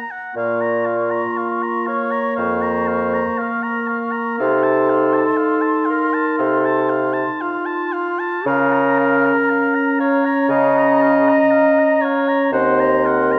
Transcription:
Already playing: A#5
0.11 F#5
0.34 A#2 A#3 F4 F5 C#6
0.62 A#5
0.86 F5
1.11 A#5
1.38 F5
1.63 A#5
1.87 C#5 F5
2.11 A#5
2.36 F2 C5 F5
2.62 A#5
2.88 F5
3.14 A#5
3.38 A#4 F5
3.63 A#5
3.88 F5
4.12 A#5
4.39 C3 D#4 A4 F5 C6
4.63 A5
4.90 F5
5.14 A5
5.37 F5
5.62 A5
5.86 F5
5.90 A#4
6.14 A5
6.38 C3 A4 F5
6.65 A5
6.90 F5
7.14 A5
7.41 F4 F5
7.66 A5
7.93 F5
8.19 A5
8.46 C#3 C#4 A#4 F5 A#5
8.73 A#5
8.98 F5
9.26 A#5
9.50 F5
9.75 A#5
10.00 C#5 F5
10.25 A#5
10.49 C#3 D#5 F5
10.78 A#5
11.02 F5
11.29 A#5
11.52 F5
11.79 A#5
12.01 C#5 F5
12.28 A#5
12.51 D#2 C4 C5 F#5 C6
12.80 A#5
13.04 A#4 F#5
13.32 A#5

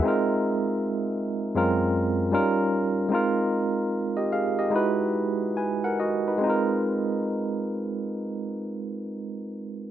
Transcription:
Already playing: G#4 E5
0.03 G#3 C4 D#4
0.07 F4 A#4
1.55 F#2 G#3 C4 C#4 F4 A#4
2.31 G3 C#4 D#4 F4 A#4
3.09 G#3 C4 D#4
3.13 F4 A#4
4.17 G4 D#5
4.32 G#4 F5
4.59 G4 D#5
4.70 G#3 D#4 E4
4.74 F#4 B4
5.57 B4 G#5
5.84 A#4 F#5
6.00 F#4 D#5
6.28 D#4 B4
6.38 G#3 C4
6.44 D#4 F4
6.50 A#4

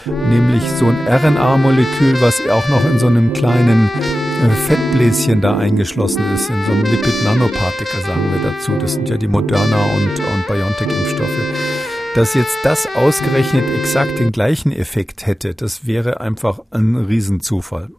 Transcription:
0.06 D3 C4 E4 F4 G4 A4
0.10 D4
0.53 F4
0.59 D3 F3 C4 E4 G4
0.63 C5
1.10 F4
1.26 D3 C4 E4 F4 G4
1.30 A4
1.44 G4
1.79 A4
1.99 A#4
2.13 C5
2.46 D5
2.75 D3 C4 E4 F4 G4 C5
3.27 D3 C4 E4 F4 G4 C5
3.48 F4
3.67 G4
3.94 D3 C4 E4 F4 G4
3.99 A#4 C5
4.14 A4
4.48 G4
4.68 E4
4.76 D3 B3 C4 E4 F#4 A4
5.43 G3 C4 D4 E4 F4 A4
5.97 G3 C4 D4 E4 F4 A4
6.16 G4
6.46 G#4
6.51 A4
6.65 G3 C4 D4 E4 F4 G4
6.69 A#4
6.83 C5
7.02 D5
7.37 A#4
7.52 C5
7.84 C5
8.03 G4
8.14 D3 C4 E4 F4 G4 A4
8.68 D3 C4 E4 F4 G4
8.72 C5
9.36 D3 C4 E4 F4 G4
9.40 A4
9.54 D5
9.74 C5
10.06 A#4
10.18 A4
10.47 C#5
10.52 D5
10.84 D3 C4 E4 F4 G4 A4 D5
11.19 C5
11.53 C5
11.87 A#4
12.22 A4
12.87 G4
13.20 D3 C4 E4 F4 G4
13.24 C5
13.55 D3 C4 E4 F4 G4 A4 C5

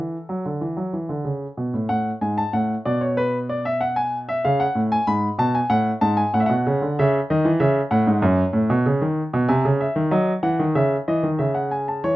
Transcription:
Already playing: E3 A4
0.29 F#3
0.45 D3
0.61 E3
0.77 F#3
0.93 E3
1.09 D3
1.25 C#3
1.57 B2
1.74 A2
1.89 A2 F#5
2.21 G#2 G#5
2.38 A5
2.53 A2 F#5
2.85 B2 D5
3.01 C#5
3.17 B4
3.49 D5
3.65 E5
3.81 F#5
3.96 G#5
4.29 E5
4.45 C#3 F5
4.60 F#5
4.75 A2
4.92 G#5
5.07 G#2 B5
5.38 B2 A5
5.55 G#5
5.70 A2 F#5
6.01 G#2 A5
6.17 G#5
6.34 A2 F#5
6.40 E5
6.46 B2 F#5
6.67 C#3
6.82 D3
6.99 C#3 E5
7.30 D#3 D#5
7.45 E3
7.60 C#3 E5
7.91 A2 F#5
8.07 G#2
8.22 F#2
8.53 A2
8.70 B2
8.86 C#3
9.02 D#3
9.34 B2
9.48 C3 G#5
9.65 C#3
9.80 E5
9.96 D#3
10.11 F#3 D#5
10.43 E3 F#5
10.59 D#3
10.75 C#3 E5
11.08 E3 D#5
11.23 D#3
11.39 C#3 E5
11.55 F#5
11.71 G#5
11.88 A5
12.04 E3 C#5

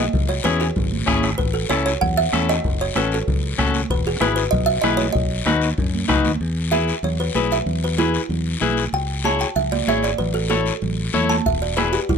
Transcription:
Already playing: D#5
0.13 C#2, bombo low, high conga, low conga, long guiro
0.29 C#5
0.44 E2 C#4 E4 G#4 B4, bombo rim, high conga, short guiro
0.60 G#4, short guiro
0.76 G#1, bombo low, high conga, low conga, long guiro
0.92 high conga
1.06 G#1 C#4 E4 G#4, bombo low, bombo rim, high conga, short guiro
1.23 bombo rim, high conga, short guiro
1.38 A1 B4, bombo low, high conga, long guiro
1.54 A4
1.69 C#2 C#4 E4 A4 C#5, bombo rim, high conga, short guiro
1.86 C#5, short guiro
2.01 E2 F#5, bombo low, high conga, low conga, long guiro
2.17 E5
2.33 E2 C#4 E4 A4, bombo rim, high conga, short guiro
2.49 D#5, bombo rim, short guiro
2.64 F#1, bombo low, high conga, long guiro
2.81 C#5
2.95 A1 C#4 F#4 A4 B4, bombo rim, high conga, short guiro
3.12 A4, short guiro
3.28 C#2, bombo low, high conga, low conga, long guiro
3.58 C#2 C#4 F#4 A4, bombo low, bombo rim, high conga, short guiro
3.74 high conga, short guiro
3.90 E1 B4, bombo low, high conga, long guiro
4.07 G#4
4.20 G#1 E4 G#4 B4, bombo rim, high conga, short guiro
4.36 B4, short guiro
4.51 B1 D#5, bombo low, high conga, low conga, long guiro
4.66 E5
4.82 B1 E4 G#4 B4 D#5, bombo rim, high conga, short guiro
4.97 C#5, high conga, short guiro
5.12 B1 D#5, bombo low, long guiro
5.46 D#2 D#4 F#4 B4, bombo rim, high conga, short guiro
5.61 short guiro
5.78 F#2, bombo low, high conga, low conga, long guiro
5.94 high conga
6.08 C#2 D#4 F#4 B4, bombo low, bombo rim, high conga, low conga, short guiro
6.25 D#2, high conga, short guiro
6.41 E2, high conga, long guiro
6.71 E4 G#4 B4 E5, high conga, short guiro
6.88 short guiro
7.03 E2 C#5, high conga, low conga, long guiro
7.20 B4
7.35 B1 E4 G#4 B4, high conga, short guiro
7.51 E5, short guiro
7.66 E2, high conga, low conga, long guiro
7.84 B4
7.98 E4 G#4 B4, high conga, short guiro
8.14 short guiro
8.29 E2, high conga, low conga, long guiro
8.61 B1 E4 G#4 B4, high conga, low conga, short guiro
8.77 short guiro
8.93 C#2 G5, long guiro
9.24 E4 G#4 C#5 A5, high conga, short guiro
9.39 G5, short guiro
9.56 C#2 E5, high conga, low conga, long guiro
9.72 D5, high conga
9.87 G#1 E4 G#4 C#5 E5, high conga, short guiro
10.03 D5, short guiro
10.18 A1 B4, high conga, low conga, long guiro
10.34 A4
10.50 E4 A4 C#5, high conga, short guiro
10.66 short guiro
10.82 A1, high conga, low conga, long guiro
11.13 E2 E4 A4 C#5, high conga, low conga, short guiro
11.29 A5, high conga, short guiro
11.46 E1 E5, bombo low, high conga, long guiro
11.62 D5
11.77 E4 G#4 B4, bombo rim, high conga, short guiro
11.93 G4, short guiro
12.09 E1 E4, bombo low, high conga, low conga, long guiro

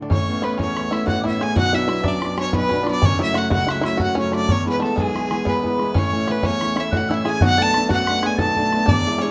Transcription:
Already playing: D3
0.02 D4
0.10 A1 A2 C#4 C#5 C#6, bodhran
0.29 A3 B3 C#4
0.42 A3 B3 C#4 B4 B5, bodhran
0.58 E2 C#4 C#5 C#6, bodhran
0.76 A3 B3 C#4, bodhran
0.91 A3 B3 C#4 E4 E5 E6, bodhran
1.07 A1 A2 F#4 F#5 F#6, bodhran
1.21 A3 E4 D6
1.25 B3 C#4 E5 E6, bodhran
1.40 A3 B3 C#4 G#4 G#5 G#6, bodhran
1.56 B1 B2 F#4 F#5 F#6, bodhran
1.73 F#3 B3 D4 E4 E5 E6
1.88 F#3 B3 D4 E4, bodhran
2.03 F#2 D4 D5 D6, bodhran
2.22 F#3 B3 D4, bodhran
2.37 F#3 B3 C#4 D4 C#5 C#6, bodhran
2.53 B1 B2 B3 B4 B5, bodhran
2.69 F#3 B3 C#4 D4, bodhran
2.83 F#3 B3 D4, bodhran
2.91 D5
3.02 F#1 F#2 C#4 C#5 C#6, bodhran
3.19 F#3 A3 C#4 E4 E5 E6
3.34 F#3 A3 C#4 F#4 F#5 F#6, bodhran
3.50 C#2 F#4 F#5 F#6, bodhran
3.67 F#3 A3 C#4 E4, bodhran
3.71 E5
3.81 F#3 A3 E4 E5, bodhran
3.85 C#4 E6
3.97 F#1 F#2 F#4 F#6, bodhran
4.03 F#5
4.15 F#3 A3 C#4 C#6, bodhran
4.20 C#5
4.32 F#3 A3 C#4 D4 D5 D6, bodhran
4.49 E1 E2 C#4 C#5 C#6, bodhran
4.66 E3 G#3 B3 B4 B5
4.80 E3 G#3 A3 B3 A4 A5, bodhran
4.96 B1 G#3 G#5, bodhran
5.00 G#4
5.14 E3 G#3 B3, bodhran
5.31 E3 G#3 B3, bodhran
5.45 E1 E2 B3 B4 B5, bodhran
5.63 E3 G#3 B3, bodhran
5.78 E3 G#3 B3, bodhran
5.94 A1 A2 C#4 C#5 C#6, bodhran
6.13 E3 A3 C#4
6.27 E3 A3 B3 C#4 B4, bodhran
6.43 E2 C#4 C#5 C#6, bodhran
6.61 E3 A3 C#4, bodhran
6.76 E3 A3 C#4 E4 E5, bodhran
6.91 A1 A2 F#4 F#6, bodhran
6.96 F#5
7.09 E3 A3 C#4 E4 E6, bodhran
7.14 E5
7.24 E3 A3 C#4 G#4 G#6, bodhran
7.29 G#5
7.41 B1 B2 F#4 F#6, bodhran
7.45 F#5
7.58 A3 B3 D4 A4 A6
7.62 A5
7.74 A3 B3 D4, bodhran
7.89 F#2 F#4 F#5 F#6, bodhran
8.07 A3 B3 D4, bodhran
8.23 A3 B3 D4 G#4 G#5 G#6, bodhran
8.37 B1 B2 A4 A5 A6, bodhran
8.56 A3 B3 D4, bodhran
8.72 A3 B3 D4, bodhran
8.86 E1 E2 D4 D5 D6, bodhran
9.06 G#3 D4 E4
9.18 G#3 C#4 D4 C#5
9.23 E4

